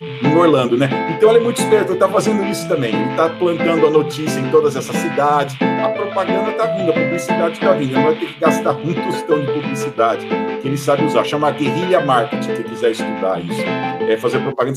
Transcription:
Already playing: nylon-string guitar A4
0.07 fingered electric bass C3
0.23 fingered electric bass C3, nylon-string guitar C4 E4 A4, high conga, low conga, short guiro
0.40 short guiro
0.57 fingered electric bass A2, high conga, long guiro
0.90 nylon-string guitar C4 E4 A4, high conga, short guiro
1.07 short guiro
1.24 fingered electric bass E2, nylon-string guitar C5, high conga, long guiro
1.41 fingered electric bass C3
1.58 fingered electric bass C3, nylon-string guitar C4 E4 A4, high conga, short guiro
1.75 short guiro
1.91 fingered electric bass A2, nylon-string guitar A4, high conga, long guiro
2.09 nylon-string guitar G4, low conga
2.25 nylon-string guitar C4 E4 A4, high conga, short guiro
2.42 nylon-string guitar E4, short guiro
2.58 fingered electric bass E2, high conga, long guiro
2.76 fingered electric bass C3
2.92 fingered electric bass C3, nylon-string guitar C4 E4 A4, high conga, low conga, short guiro
3.09 short guiro
3.26 fingered electric bass A2, nylon-string guitar C5, high conga, long guiro
3.59 nylon-string guitar C4 E4 C5, high conga, short guiro
3.76 nylon-string guitar A4, short guiro
3.93 fingered electric bass E2, nylon-string guitar G4, high conga, long guiro
4.10 fingered electric bass C3, nylon-string guitar A4
4.26 fingered electric bass C3, nylon-string guitar C4 E4 G4, high conga, short guiro
4.43 nylon-string guitar A4, short guiro
4.59 fingered electric bass A2, high conga, long guiro
4.76 low conga
4.93 nylon-string guitar C4 E4 B4, high conga, short guiro
5.11 short guiro
5.27 fingered electric bass E2, high conga, long guiro
5.44 fingered electric bass C3
5.61 fingered electric bass C3, nylon-string guitar C4 E4 A4, high conga, low conga, short guiro
5.77 nylon-string guitar E5, short guiro
5.94 fingered electric bass A2, nylon-string guitar D5, long guiro
6.11 nylon-string guitar E5
6.27 nylon-string guitar C4 E4 A4 E5, high conga, short guiro
6.44 nylon-string guitar D5, short guiro
6.61 fingered electric bass E2, nylon-string guitar E5, high conga, long guiro
6.78 fingered electric bass C3, nylon-string guitar E5
6.95 fingered electric bass C3, nylon-string guitar C4 E4 C5 D5, high conga, short guiro
7.11 nylon-string guitar E5, short guiro
7.27 fingered electric bass A1, nylon-string guitar C4 E4 A4 C5 E5 A5, high conga, long guiro
7.61 fingered electric bass A1, nylon-string guitar C4 E4 A4 C5 E5 A5, high conga, long guiro
7.95 fingered electric bass A1, nylon-string guitar C4 E4 A4 C5 E5 A5, high conga, long guiro
8.45 fingered electric bass A1, nylon-string guitar C4 E4 A4 C5 E5 A5, high conga, long guiro
8.62 fingered electric bass A2, nylon-string guitar A4, high conga, long guiro
8.96 nylon-string guitar C4 E4 A4, high conga, short guiro
9.13 nylon-string guitar B4, short guiro
9.29 fingered electric bass E2, nylon-string guitar C5, high conga, long guiro
9.46 fingered electric bass C3, nylon-string guitar A4
9.62 fingered electric bass C3, nylon-string guitar C4 E4 B4, high conga, short guiro
9.80 nylon-string guitar A4, short guiro
9.96 fingered electric bass A2, nylon-string guitar A4, high conga, long guiro
10.14 nylon-string guitar G4
10.30 nylon-string guitar C4 E4 A4, high conga, short guiro
10.48 nylon-string guitar G4, short guiro
10.64 fingered electric bass E2, nylon-string guitar A4, high conga, long guiro
10.81 fingered electric bass C3
10.98 fingered electric bass C3, nylon-string guitar C4 E4 A4, high conga, low conga, short guiro
11.14 short guiro
11.31 fingered electric bass A2, nylon-string guitar A4, high conga, long guiro
11.65 nylon-string guitar C4 E4 A4, high conga, short guiro
11.82 nylon-string guitar B4, short guiro
11.98 fingered electric bass E2, nylon-string guitar C5, high conga, long guiro
12.14 fingered electric bass C3, nylon-string guitar A4
12.31 fingered electric bass C3, nylon-string guitar C4 E4 B4, high conga, short guiro
12.48 nylon-string guitar A4, short guiro
12.65 fingered electric bass A2, nylon-string guitar A4, high conga, long guiro
12.84 nylon-string guitar B4
12.98 nylon-string guitar C4 E4 A4 C5, high conga, short guiro
13.15 short guiro
13.32 fingered electric bass E2, high conga, long guiro
13.49 fingered electric bass C3, nylon-string guitar A4, high conga
13.59 nylon-string guitar C5
13.66 fingered electric bass C3, nylon-string guitar C4 E4 A4 E5, short guiro
13.83 nylon-string guitar G5, low conga, short guiro
14.00 fingered electric bass A2, nylon-string guitar A4, high conga, long guiro
14.32 nylon-string guitar C4 E4 A4, high conga, short guiro

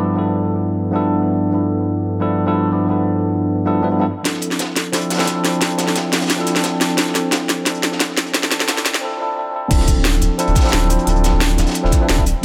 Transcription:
Already playing: tine electric piano G2
0.00 tine electric piano F3 B3 D4 E4 D5
0.14 tine electric piano G2 F3 B3 D4 E4
0.19 tine electric piano A4
0.91 tine electric piano G2 F3 B3 D4
0.95 tine electric piano E4 A4
1.50 tine electric piano G2 F3 B3 D4
1.54 tine electric piano E4 A4
2.19 tine electric piano G2 F3 B3 D4 E4 A4
2.45 tine electric piano G2 F3 B3 D4 E4 A4
2.71 tine electric piano G2 F3 B3 D4 E4 D5
2.86 tine electric piano G2 F3 B3 D4 E4
2.91 tine electric piano A4
3.65 tine electric piano G2 F3 B3 D4 E4 A4
3.82 tine electric piano G2 F3 B3 D4 E4 B4
3.90 tine electric piano G2 F3 B3 D4 E4 A4
3.99 tine electric piano G2 F3 B3 D4 E4 A4
4.23 tine electric piano F3 C4 D4 E4, kick, snare, closed hi-hat
4.28 tine electric piano A4
4.34 snare
4.42 closed hi-hat
4.51 snare
4.59 kick, snare, closed hi-hat
4.76 snare, closed hi-hat
4.92 tine electric piano F3 C4 D4 E4 A4, kick, snare, closed hi-hat
5.01 closed hi-hat
5.10 snare, closed hi-hat
5.14 tine electric piano F3, snare, closed hi-hat
5.19 tine electric piano C4 D4 E4 A4, snare, closed hi-hat
5.23 snare, closed hi-hat
5.27 kick, snare, closed hi-hat
5.43 tine electric piano F3 C4 D4 E4 C5, snare, closed hi-hat
5.53 closed hi-hat
5.59 tine electric piano F3 C4 D4 E4, kick, snare, closed hi-hat
5.64 tine electric piano A4
5.70 closed hi-hat
5.78 snare, closed hi-hat
5.87 snare
5.96 kick, snare, closed hi-hat
6.13 snare, closed hi-hat
6.21 snare, closed hi-hat
6.26 snare, closed hi-hat
6.30 kick, snare, closed hi-hat
6.36 tine electric piano F3 C4 D4 E4, snare
6.41 tine electric piano A4
6.46 snare, closed hi-hat
6.56 snare
6.64 kick, snare, closed hi-hat
6.81 snare, closed hi-hat
6.89 snare
6.96 tine electric piano F3 C4 D4 E4, kick, snare, closed hi-hat
7.00 tine electric piano A4
7.07 snare
7.15 snare, closed hi-hat
7.32 kick, snare, closed hi-hat
7.49 snare, closed hi-hat
7.64 tine electric piano F3 C4 D4 E4, kick, snare, closed hi-hat
7.69 tine electric piano A4
7.75 closed hi-hat
7.83 snare, closed hi-hat
7.92 snare
8.00 kick, snare, closed hi-hat
8.17 snare, closed hi-hat
8.27 closed hi-hat
8.32 tine electric piano F3 C4 D4 E4, kick, snare, closed hi-hat
8.37 tine electric piano A4
8.43 snare, closed hi-hat
8.51 snare, closed hi-hat
8.60 snare
8.66 tine electric piano F3 C4 D4 E4, kick, snare, closed hi-hat
8.71 tine electric piano A4
8.77 snare
8.85 snare, closed hi-hat
8.94 snare
9.00 tine electric piano F3 C4 D4 E4
9.05 tine electric piano A4
9.17 tine electric piano F3 C4 D4 E4
9.22 tine electric piano A4
9.34 tine electric piano F3 C4 D4 E4
9.39 tine electric piano A4
9.51 tine electric piano F3 C4 D4 E4
9.56 tine electric piano A4
9.68 sub bass D1, tine electric piano F3 C4 D4 E4, kick, closed hi-hat, crash
9.73 tine electric piano A4
9.80 snare
9.87 kick, closed hi-hat, shaker
9.97 sub bass D1
10.05 snare, closed hi-hat
10.22 sub bass D1, closed hi-hat, shaker
10.38 tine electric piano F3 C4 D4 E4 A4, closed hi-hat
10.47 sub bass D1, closed hi-hat
10.55 kick, snare, closed hi-hat, shaker
10.61 tine electric piano F3 C4, snare, closed hi-hat
10.64 tine electric piano D4 E4 A4, snare, closed hi-hat
10.69 snare, closed hi-hat
10.72 sub bass D1, snare, closed hi-hat
10.89 tine electric piano F3 C4 D4 E4 C5, closed hi-hat, open hi-hat, shaker
10.99 closed hi-hat
11.04 sub bass D1, tine electric piano F3 C4 D4 E4, closed hi-hat
11.09 tine electric piano A4
11.16 closed hi-hat
11.24 snare, closed hi-hat, shaker
11.33 sub bass D1
11.41 snare, closed hi-hat
11.58 sub bass D1, snare, closed hi-hat, shaker
11.67 snare, closed hi-hat
11.70 snare, closed hi-hat
11.74 closed hi-hat
11.83 sub bass D1, tine electric piano F3 C4 D4 E4 A4, snare
11.92 kick, snare, closed hi-hat, shaker
12.00 tine electric piano F3 C4 D4 E4 B4
12.08 sub bass D1, tine electric piano F3 C4 D4 E4 A4, snare, closed hi-hat
12.17 tine electric piano F3 C4 D4 E4 A4, kick
12.26 closed hi-hat, open hi-hat, shaker
12.41 tine electric piano F3

